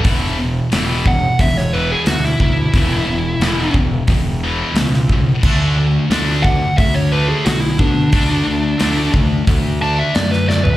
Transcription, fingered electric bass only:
X:1
M:4/4
L:1/8
Q:1/4=89
K:Dlyd
V:1 name="Fingered electric bass" clef=bass
E,,,2 E,,,2 E,,,2 D,, D,, | E,,, E,,, E,,, E,,, E,,,2 C,,2 | D,,2 D,,2 D,,2 B,,, B,, | D,, D,, D,, D,, D,,2 F,,2 |]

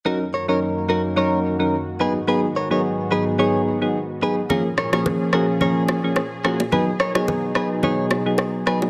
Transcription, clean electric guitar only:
X:1
M:4/4
L:1/16
Q:"Swing 16ths" 1/4=108
K:F#
V:1 name="Clean electric guitar"
[FA] z [Ac] [Ac] z2 [FA] z [Ac]2 z4 [GB] z | [GB] z [Ac] [Ac] z2 [GB] z [Gc]2 z4 [GB] z | [EA] z [Ac] [Ac] z2 [FA] z [Ac]2 z4 [FA] z | [GB] z [Ac] [Ac] z2 [GB] z [Gc]2 z4 [GB] z |]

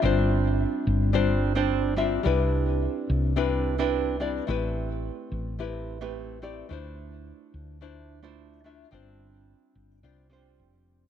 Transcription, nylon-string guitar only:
X:1
M:4/4
L:1/16
Q:1/4=108
K:Gmix
V:1 name="Nylon-string guitar"
[G,CDFc]8 [G,CDFc]3 [G,CDFc]3 [G,CDFe]2 | [G,CDEB]8 [G,CDEB]3 [G,CDEB]3 [G,CDEd]2 | [A,CEGB]8 [A,CEGB]3 [A,CEGB]3 [A,CEGd]2 | [A,DEFc]8 [A,DEFc]3 [A,DEFc]3 [A,DEFe]2 |
[G,CDFc]8 [G,CDFc]2 [G,CDFc]6 |]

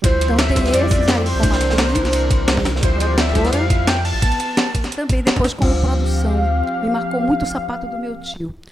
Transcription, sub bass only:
X:1
M:4/4
L:1/16
Q:"Swing 16ths" 1/4=172
K:Dm
V:1 name="Sub bass" clef=bass
D,,8 F,,6- F,, C,,- | C,,6 C,,6 C,,2 C,,2 | D,,8 F,,6- F,, A,,, | z16 |
D,,12 z4 | z16 |]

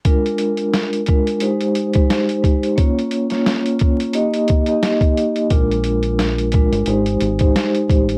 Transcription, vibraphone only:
X:1
M:4/4
L:1/16
Q:"Swing 16ths" 1/4=88
K:Bbmix
V:1 name="Vibraphone"
[A,DFB]6 [A,DFB]2 [A,EGc]3 [A,EGc]3 [A,EGc]2 | [B,_DF_d]3 [B,DFd]4- [B,DFd] [B,EGe]3 [B,EGe]4- [B,EGe] | [A,DFB]6 [A,DFB]2 [A,EGc]3 [A,EGc]3 [A,EGc]2 |]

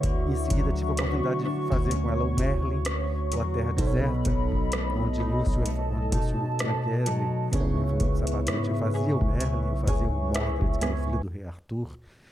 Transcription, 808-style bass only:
X:1
M:4/4
L:1/16
Q:"Swing 16ths" 1/4=64
K:Dlyd
V:1 name="808-style bass" clef=bass
D,,2 D,,3 z2 D,,3 D,,4 E,,2 | B,,,2 B,,,4- B,,, B,,,3 B,,6 | C,,2 C,,2 G,,3 C,,2 B,,, C,,3 C,,3 |]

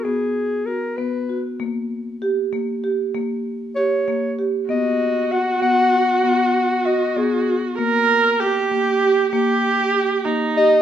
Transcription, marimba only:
X:1
M:5/8
L:1/8
Q:1/4=97
K:B
V:1 name="Marimba"
B,2 F B, F | A,2 =G A, G | A,2 =G A, G | B,2 F B, F |
B,2 F B, F | A,2 =G A, G | A,2 =G A, G |]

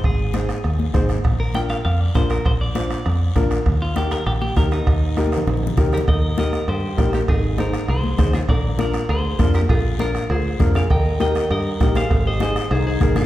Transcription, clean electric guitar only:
X:1
M:4/4
L:1/8
Q:1/4=199
K:Eb
V:1 name="Clean electric guitar"
A6 z2 | z B g f f d c B | c d6 z | z F G B G G B E- |
E6 z [GB] | [Be]2 [Be]2 [Gc]3 [GB] | [EA]2 [EB]2 [Ac]3 [FA] | [Bd]2 [Bd]2 [Ac]3 [GB] |
[FA]2 [FB]2 [Ac]3 [df] | [eg]2 [eg]2 [Be]3 [cf]- | [cf] [ce] [ce]2 [Ac] [Ac]2 [FB] |]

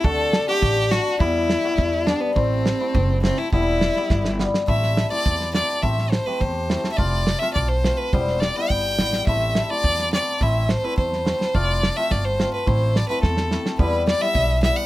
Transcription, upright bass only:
X:1
M:2/4
L:1/8
Q:1/4=105
K:Em
V:1 name="Upright bass" clef=bass
D,,2 A,,,2 | E,,2 E,,2 | A,,,2 F,,,2 | E,,,2 G,,,2 |
[K:Am] A,,,2 E,,2 | A,,,2 E,,2 | F,,,2 B,,,2 | E,,,2 G,,, A,,, |
A,,,2 E,,2 | A,,,2 E,,2 | F,,,2 G,,,2 | A,,,2 E,,2 |
[K:Em] E,,2 B,,,2 |]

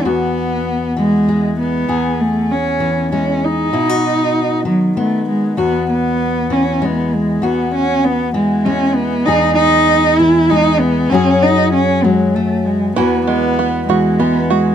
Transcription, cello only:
X:1
M:3/4
L:1/8
Q:1/4=98
K:E
V:1 name="Cello"
B,3 G,2 B,- | B, A, C2 C D- | D3 F, A, G, | B, B,2 C B, G, |
B, C B, G, C B, | D D2 E D B, | C D C G, A, G, | B, B,2 G, B, G, |]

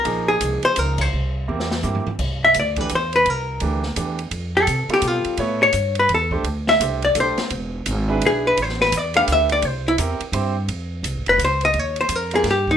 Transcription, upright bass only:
X:1
M:3/4
L:1/8
Q:"Swing" 1/4=169
K:Cphr
V:1 name="Upright bass" clef=bass
B,,,2 C,, z D,,2 | C,,2 =E,,2 G,, z | [K:Am] C,,2 D,,2 E,,2 | C,,2 D,,2 E,,2 |
F,,2 C, z B,, z | A,,2 G,,2 E,,2 | D,,2 C,,2 B,,, z | E,,,2 ^G,,,2 B,,,2 |
A,,,2 E,,2 D,,2 | C,,2 E,, z G,,2 | [K:Fm] F,,2 (3C,, A,,, F,,, D,,2 | E,,2 F,,2 G,,2 |]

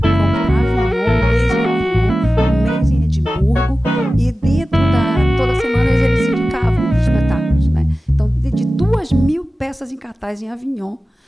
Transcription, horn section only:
X:1
M:4/4
L:1/16
Q:1/4=103
K:F#mix
V:1 name="Horn section"
[E=A] z [E,C^A] z [E,CA] [C,A,F] z [E=A] [E,C^A] z [C,A,F]2 z4 | [F,D=A] z [F,DB] z3 [F,DA] z [=A,Fc] z [F,DB]2 z4 | z16 | z16 |]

